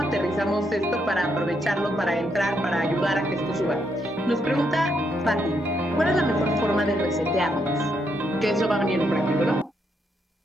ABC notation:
X:1
M:3/4
L:1/16
Q:1/4=112
K:Cm
V:1 name="Marimba"
f z2 d z e f z d f z d | e z B c z d e z c e z c | e z B c z d e z c e z c | f z c d z e f z d f z d |
f z c d z e f z d f z d | e z B c z d e z c e z c |]
V:2 name="Clean electric guitar"
F c z4 F c z E c z | G c z4 G c z E c z | G c z4 G c z E c z | F c z2 E z F c z E c z |
F c z2 E z F c z E c z | G c z2 E z G c z E c z |]
V:3 name="String section"
[EA]8- [EA]3 z | [EB]12- | [EB]8- [EB]3 z | [EA]12- |
[EA]8- [EA]3 z | [EB]12 |]
V:4 name="French horn"
E8- E3 z | E12- | E8- E3 z | E12- |
E8- E3 z | E12 |]
V:5 name="Grand piano" clef=bass
z E, F, A, z4 A, D, A, D, | z E, G, B, z3 G, B, D, B, D, | z E, G, B, z3 G, B, D, B, D, | z E, F, A, z3 F, A, D, A, D, |
z E, F, A, z3 F, A, D, A, D, | z E, G, B, z E, z G, B, D, B, D, |]
V:6 name="Cello" clef=bass
F,,12 | C,,12- | C,,12 | F,,12- |
F,,12 | C,,12 |]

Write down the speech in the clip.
aterrizamos esto para aprovecharlo, para entrar, para ayudar a que esto suba. Nos pregunta Patti, ¿cuál es la mejor forma de resetearnos? Que eso va a venir en lo práctico, ¿no?